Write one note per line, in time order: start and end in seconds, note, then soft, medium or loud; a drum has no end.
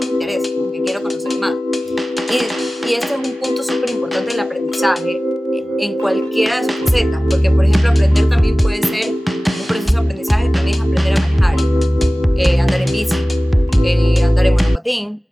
0.00 1.23 C4 medium
0.00 1.24 E4 medium
0.00 1.26 G4 medium
0.00 closed hi-hat medium
0.06 1.27 B4 medium
0.44 closed hi-hat medium
0.87 closed hi-hat medium
1.10 closed hi-hat soft
1.26 3.37 C4 medium
1.26 3.39 E4 medium
1.30 3.40 G4 medium
1.30 closed hi-hat medium
1.35 3.42 B4 medium
1.73 closed hi-hat medium
1.98 snare soft
2.17 snare medium
2.17 closed hi-hat medium
2.28 snare medium
2.28 closed hi-hat medium
2.39 snare medium
2.39 closed hi-hat medium
2.49 snare medium
2.49 closed hi-hat medium
2.59 open hi-hat medium
2.83 snare soft
3.02 snare medium
3.02 closed hi-hat medium
3.24 closed hi-hat soft
3.43 3.67 C4 medium
3.43 3.67 E4 medium
3.43 3.68 G4 medium
3.43 closed hi-hat medium
3.47 3.69 B4 medium
3.69 snare soft
3.87 closed hi-hat medium
4.11 snare soft
4.30 closed hi-hat medium
4.69 5.95 C4 medium
4.69 5.97 E4 medium
4.73 5.98 G4 medium
4.73 closed hi-hat medium
4.78 6.00 C5 medium
4.96 closed hi-hat soft
6.00 6.18 C4 medium
6.00 6.19 E4 medium
6.00 6.19 G4 medium
6.04 6.20 A4 medium
6.22 6.81 C4 medium
6.22 6.82 E4 medium
6.22 6.83 G4 medium
6.27 6.84 A4 medium
6.46 snare medium
6.69 snare medium
6.83 8.09 C4 medium
6.83 8.10 E4 medium
6.87 8.55 D2 medium
6.87 8.12 G4 medium
6.87 kick loud
6.87 closed hi-hat medium
6.92 8.13 A4 loud
7.31 closed hi-hat medium
7.73 snare loud
7.73 closed hi-hat medium
7.96 closed hi-hat soft
8.11 10.23 C4 medium
8.11 10.24 E4 medium
8.16 10.26 G4 medium
8.16 closed hi-hat medium
8.20 10.27 A4 medium
8.39 kick medium
8.59 kick loud
8.59 closed hi-hat medium
8.83 snare medium
9.02 closed hi-hat medium
9.27 snare soft
9.45 snare loud
9.45 open hi-hat medium
9.69 snare soft
9.88 10.07 D2 medium
9.88 closed hi-hat medium
10.28 11.98 D2 loud
10.28 10.52 C4 medium
10.28 10.53 E4 medium
10.28 10.53 G4 medium
10.28 kick loud
10.28 closed hi-hat medium
10.33 10.54 A4 medium
10.54 snare soft
10.73 closed hi-hat medium
10.97 snare soft
11.16 snare loud
11.16 closed hi-hat medium
11.38 kick loud
11.54 13.66 C4 medium
11.54 13.67 E4 medium
11.58 13.69 G4 medium
11.58 closed hi-hat medium
11.63 13.70 B4 medium
11.81 closed hi-hat soft
12.01 12.39 D2 medium
12.01 closed hi-hat medium
12.24 kick loud
12.44 12.88 C2 medium
12.44 snare soft
12.44 closed hi-hat medium
12.68 snare loud
12.87 13.69 D2 medium
12.87 closed hi-hat medium
13.11 snare soft
13.30 closed hi-hat medium
13.53 kick medium
13.69 14.76 C4 medium
13.69 14.76 E4 medium
13.69 kick loud
13.69 closed hi-hat medium
13.73 14.76 A1 medium
13.73 14.76 G4 medium
13.78 14.76 B4 loud
14.16 closed hi-hat medium
14.58 snare loud
14.58 closed hi-hat medium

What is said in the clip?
me interesa, como que quiero conocer más. Y, y este es un punto súper importante del aprendizaje en cualquiera de sus facetas, porque por ejemplo aprender también puede ser un proceso de aprendizaje, también es aprender a manejar, eh, andar en bici, eh, andar en monopatín.